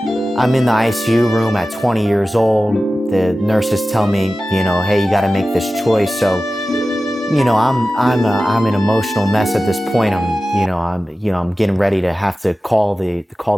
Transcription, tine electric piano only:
0.03 2.67 A3 medium
0.03 2.68 D4 soft
0.03 2.68 F4 medium
0.08 2.69 G4 medium
0.08 0.15 A#4 soft
0.16 2.73 B4 medium
1.72 2.03 E5 medium
2.06 2.23 F5 medium
2.24 2.38 G5 medium
2.39 2.70 A5 medium
2.69 5.33 A3 medium
2.69 5.34 D4 medium
2.69 5.35 E4 medium
2.74 5.36 G4 medium
2.74 5.36 C5 medium
5.36 6.67 B3 medium
5.36 6.69 D4 medium
5.36 6.70 F4 medium
5.41 6.70 A4 soft
5.41 6.71 D5 medium
6.68 8.01 B3 medium
6.68 8.02 D4 medium
6.68 8.02 E4 soft
6.74 8.03 G#4 medium
6.74 6.81 A4 soft
6.81 8.07 B4 medium
8.02 9.34 B3 medium
8.02 9.35 C4 medium
8.02 9.36 E4 medium
8.07 9.37 G4 medium
8.07 9.38 A4 medium
9.36 10.66 G#3 medium
9.36 10.66 C#4 medium
9.36 10.66 E4 soft
9.40 10.66 F#4 soft
9.40 9.47 A4 medium
9.48 10.66 A#4 medium

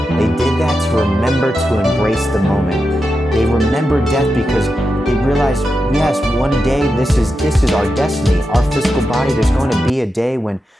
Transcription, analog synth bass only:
0.10 0.34 E2 loud
0.39 1.39 E2 medium
1.56 1.80 E2 medium
1.85 2.08 B1 medium
2.15 2.38 C#2 medium
2.44 2.67 D2 loud
2.73 3.72 D2 medium
3.89 4.13 D2 loud
4.19 4.42 C2 loud
4.48 4.71 G1 medium
4.78 5.01 G1 loud
5.07 6.06 G1 loud
6.23 6.46 G1 medium
6.52 6.75 E1 loud
6.81 7.04 C#2 medium
7.10 7.33 D2 loud
7.40 8.39 D2 loud
8.55 8.78 D2 medium
8.85 9.08 C2 loud
9.14 9.37 D2 medium
9.43 9.66 E2 loud
9.72 9.90 E2 loud

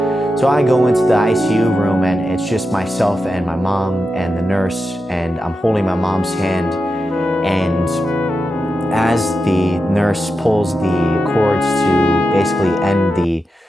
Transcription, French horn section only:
0.00 0.43 G#4 medium
0.42 1.41 F#4 medium
1.39 1.67 D#4 medium
1.68 2.46 C#4 medium
2.47 3.50 C#4 medium
3.54 5.12 B3 medium
5.65 7.56 E4 medium
7.59 8.49 E4 soft
8.51 9.45 D#4 medium
9.45 10.36 C4 medium
10.37 11.27 C4 medium
11.30 13.13 E4 medium
13.13 13.24 F#4 medium

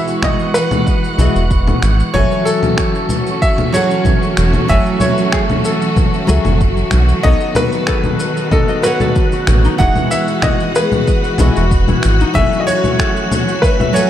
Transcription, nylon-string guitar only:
0.00 1.15 E3 medium
0.00 1.15 E4 medium
0.00 1.15 F#4 medium
0.00 1.16 G#4 medium
0.00 1.16 F#5 medium
1.18 1.42 E3 medium
1.18 1.42 E4 medium
1.18 1.42 F#4 medium
1.18 1.43 G#4 medium
1.18 1.43 D#5 medium
2.14 3.70 F#3 medium
2.14 3.70 F#4 medium
2.14 3.71 A4 medium
2.14 3.72 E5 medium
2.14 3.71 G#5 medium
3.72 4.65 F#3 medium
3.72 4.66 F#4 medium
3.72 4.66 G#4 medium
3.72 4.67 A4 medium
3.72 4.67 F#5 medium
4.68 6.25 F#3 medium
4.68 6.26 A3 medium
4.68 6.25 F#4 medium
4.68 6.27 E5 medium
4.68 6.26 G#5 medium
6.27 6.52 F#3 medium
6.27 6.52 F#4 medium
6.27 6.52 G#4 medium
6.27 6.52 A4 medium
6.27 6.53 E5 medium
7.23 8.80 B3 medium
7.23 8.80 F#4 medium
7.23 8.81 A4 medium
7.23 8.82 C#5 medium
7.23 8.82 D#5 medium
8.82 8.85 B3 medium
8.82 9.76 F#4 medium
8.82 9.76 A4 medium
8.82 9.77 C#5 medium
8.86 9.78 F#5 medium
9.78 11.35 E3 medium
9.78 11.36 F#4 medium
9.78 11.36 G#4 medium
9.78 11.37 F#5 medium
11.39 11.63 E3 medium
11.39 11.63 E4 medium
11.39 11.63 F#4 medium
11.39 11.64 G#4 medium
11.39 11.64 D#5 medium
12.34 13.91 F#3 medium
12.34 13.91 F#4 medium
12.34 13.92 A4 medium
12.34 13.91 G#5 medium
12.38 13.93 E5 medium
13.93 14.10 F#3 medium
13.93 14.10 F#4 medium
13.93 14.10 A4 medium
13.93 14.10 F#5 medium
13.93 14.10 G#5 medium

